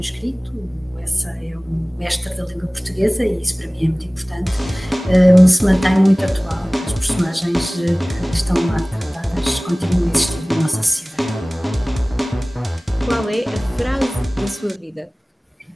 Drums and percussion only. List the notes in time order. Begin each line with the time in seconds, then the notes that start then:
4.47 kick, crash, ride
4.60 snare
4.69 kick, ride
4.92 snare, ride
5.05 kick
5.15 ride
5.37 ride
5.50 ride
5.60 kick, ride
5.73 snare
5.83 snare, ride
5.96 ride
6.05 ride
6.18 snare
6.28 kick, ride
6.51 kick, ride
6.73 snare, ride
6.87 kick
6.96 kick, ride
7.09 snare
7.19 ride
7.42 ride
7.55 snare
7.65 ride
7.87 ride
8.01 snare
8.10 kick, ride
8.23 snare
8.33 kick, ride
8.56 snare, ride
8.69 kick
8.78 ride
9.01 ride
9.14 ride
9.24 kick, ride
9.37 snare
9.46 snare, ride
9.60 ride
9.69 ride
9.82 snare
9.92 kick, ride
10.15 snare
10.28 ride
10.50 snare
10.60 ride
10.83 ride
11.06 ride
11.19 snare
11.28 ride
11.51 ride
11.64 snare
11.74 kick, ride
11.87 snare
11.96 kick, ride
12.19 snare, ride
12.32 kick
12.42 ride
12.65 ride
12.78 ride
12.88 kick, ride
13.01 snare
13.10 snare, ride
13.23 ride
13.33 ride
13.46 snare
13.56 kick, ride
13.79 kick, ride
14.01 snare, ride
14.14 kick
14.24 kick, ride
14.37 snare
14.47 ride
14.70 ride